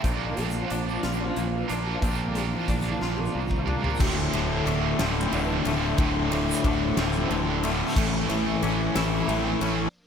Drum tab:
CC |------------|------------|x-----------|------------|
RD |------------|------------|--x-x-x-x-x-|x-x-x-x-x-x-|
HH |x-x-x-x-x-x-|x-x-x-------|------------|------------|
SD |------o-----|------o-----|------o-----|------o-----|
T1 |------------|-------o----|------------|------------|
FT |------------|----------oo|------------|------------|
BD |o-----------|o---o----o--|o-----------|o---o-------|

CC |x-----------|
RD |--x-x-x-x-x-|
HH |------------|
SD |------o-----|
T1 |------------|
FT |------------|
BD |o-----------|